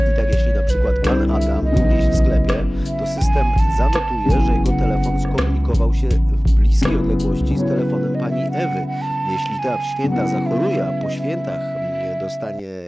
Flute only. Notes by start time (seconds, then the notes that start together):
Already playing: C#5
0.70 B4
1.06 C5
1.28 E5
1.64 D#5
2.87 E5
3.18 G5
3.24 G#5
3.60 A5
4.31 G#5
4.68 F#5
7.58 C#5
7.79 B4
8.15 D#5
8.30 E5
8.51 F#5
8.87 F#5
9.02 A5
9.59 G#5
10.10 F#5
10.46 E5
11.03 D#5
11.19 E5